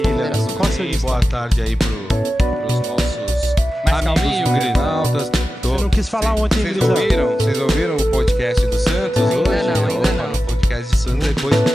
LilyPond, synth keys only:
\new Staff \with { instrumentName = "Synth keys" } { \time 4/4 \key a \mixolydian \tempo 4 = 102 <b cis' e' a'>4 r2 r8 <b cis' e' a'>8 | <b d' fis' b'>4 r2 r8 <b d' fis' b'>8 | <b d' fis' b'>4 r2 r8 <b d' fis' b'>8 | <b cis' e' a'>4 r2 r8 <b cis' e' a'>8 |
<b cis' e' a'>4 r2 r8 <b cis' e' a'>8 | }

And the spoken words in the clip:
Confederações. tudo Qual o seu bem? Boa tarde aí pro, pros nossos Mais amigos calminho, internautas. Tô- Você não quis falar Cê- ontem, Vocês Grisa? ouviram? Vocês ouviram o podcast do Santos Ainda hoje? não, ainda Opa, não. no podcast de Santos Ouvi. depois.